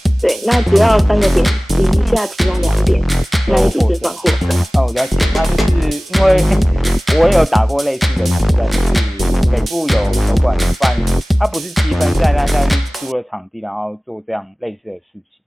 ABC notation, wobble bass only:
X:1
M:4/4
L:1/16
Q:"Swing 16ths" 1/4=128
K:Fm
V:1 name="Wobble bass" clef=bass
z4 z F,,2 A,,,3 F,,,2 z2 F,,,2 | F,,,2 z2 A,,,4 F,,,3 z2 F,,,2 z | z4 z F,,2 z4 F,,,4 A,,, | F,,,2 z2 A,,,4 F,,,3 z2 F,,,2 z |
z4 z F,,2 A,,,3 F,,,2 z2 F,,,2 | F,,,2 z2 A,,,4 F,,,3 z2 F,,,2 z | z4 z F,,2 F,,, F,,,2 F,,,2 z4 |]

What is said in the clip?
对，那只要三个点赢下其中两点，那一组就算获胜。哦，了解。那就是因为我有打过类似的比赛，就是北部有球馆办。它不是积分赛，但是它是租了场地，然后做这样类似的事情。